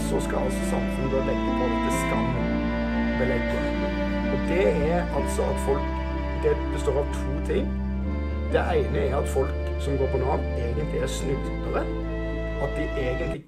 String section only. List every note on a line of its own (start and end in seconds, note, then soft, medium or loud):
0.00 2.33 C4 medium
0.00 2.37 E5 medium
2.38 5.18 F3 medium
2.38 8.06 D4 medium
2.38 8.06 D5 medium
5.16 8.05 G4 soft
8.05 10.74 F4 soft
8.05 13.34 A4 soft
8.05 13.34 C5 soft
10.77 13.34 E4 soft